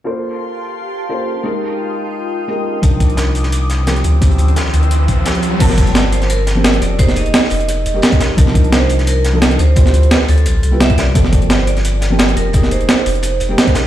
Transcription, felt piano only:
X:1
M:4/4
L:1/16
Q:"Swing 16ths" 1/4=173
K:Gm
V:1 name="Felt piano"
[B,FAc]12 [B,FAc]4 | [_A,EGB]12 [A,EGB]4 | [F,DEB]12 [F,C=EG]4 | [F,C=EG]12 [F,CEG]4 |
[F,B,Ca]8- [F,B,Ca]3 [F,B,CG]4- [F,B,CG] | [B,EG_A]8- [B,EGA]3 [G,B,EG]4- [G,B,EG] | [F,DEB]8- [F,DEB]3 [F,DEA]3 z2 | [G,=EFc]8- [G,EFc]3 [G,EF=B]4- [G,EFB] |
[F,B,CA]8- [F,B,CA]3 [F,B,CG]4- [F,B,CG] | [B,EG_A]8- [B,EGA]3 [G,B,EG]4- [G,B,EG] |]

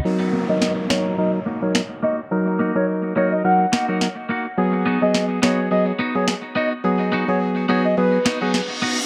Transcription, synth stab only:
X:1
M:4/4
L:1/16
Q:"Swing 16ths" 1/4=106
K:Ebm
V:1 name="Synth stab"
[G,EB]3 [G,EB]3 [G,EB]2 [G,EB] z2 [G,EB] z4 | [G,EB]3 [G,EB]3 [G,EB]2 [G,EB] z2 [G,EB] z4 | [G,CA]3 [G,CA]3 [G,CA]2 [G,CA] z2 [G,CA] z4 | [G,CA]3 [G,CA]3 [G,CA]2 [G,CA] z2 [G,CA] z4 |]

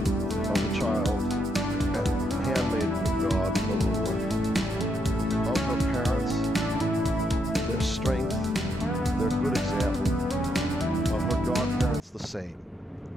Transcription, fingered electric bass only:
X:1
M:4/4
L:1/8
Q:"Swing 16ths" 1/4=120
K:Edor
V:1 name="Fingered electric bass" clef=bass
E,,, E,,, E,,, E,, E,,, G,,, G,,, F,,, | E,,, E,,, E,,, E,, E,,, G,,, G,,, A,,,- | A,,, A,,, A,,, A,, A,,, A,,, C,, G,,, | A,,, A,,, A,,, A,, A,,, C,, C,, F,,, |
E,,, E,,, E,,, E,, E,,, G,,, G,,, F,,, | E,,, E,,, E,,, E,, E,,, G,,, G,,, D,, |]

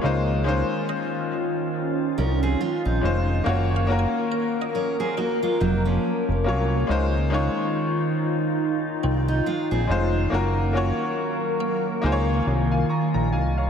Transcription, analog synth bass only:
X:1
M:4/4
L:1/16
Q:"Swing 16ths" 1/4=70
K:Db
V:1 name="Analog synth bass" clef=bass
D,,3 z6 z C,,2 z B,,, F,,,2 | G,,,3 z6 z F,,,2 z F,,, C,,2 | D,,3 z6 z C,,2 z B,,, F,,,2 | G,,,3 z4 z D,,2 C,,2 z B,,, C,,2 |]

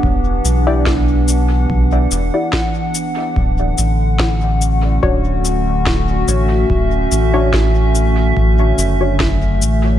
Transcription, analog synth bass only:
X:1
M:4/4
L:1/8
Q:"Swing 16ths" 1/4=72
K:D
V:1 name="Analog synth bass" clef=bass
E,,, B,,,3 B,,, E,,, z2 | D,,, A,,,3 D,,,3 A,,, | D,,, A,,,3 A,,, F,,,2 A,,, |]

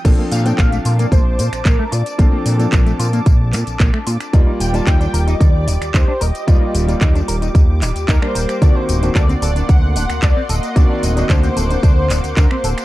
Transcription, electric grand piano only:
X:1
M:4/4
L:1/16
Q:1/4=112
K:Bb
V:1 name="Electric grand piano"
[F,CDA]3 [F,CDA]12- [F,CDA] | [F,CDA]3 [F,CDA]12- [F,CDA] | [G,B,Fd]3 [G,B,Fd]12- [G,B,Fd] | [G,B,Fd]3 [G,B,Fd]8- [G,B,Fd]2 [G,B,Bd]3 |
[E,B,C^F]3 [E,B,CF]12- [E,B,CF] | [E,B,C^F]3 [E,B,CF]12- [E,B,CF] |]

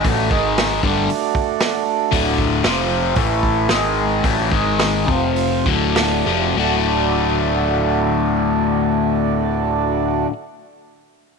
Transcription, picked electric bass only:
X:1
M:4/4
L:1/8
Q:1/4=105
K:Dmix
V:1 name="Picked electric bass" clef=bass
A,,, ^G,,,2 =G,,, z4 | D,,,2 =F,,,2 A,,,2 ^G,,,2 | A,,, ^G,,,2 =F,,,2 D,,,2 F,,, | D,,,8- |
D,,,8 |]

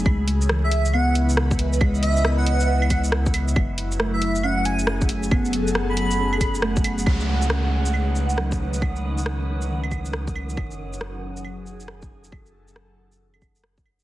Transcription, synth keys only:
X:1
M:4/4
L:1/8
Q:"Swing 16ths" 1/4=137
K:C#m
V:1 name="Synth keys"
[G,A,D]2 E,2 B,4 | G,2 B,6 | z2 A,2 C4 | B,4 C2 A,2- |
A, z C4 F,2- | F,4 D,4- | D, z6 z | z8 |]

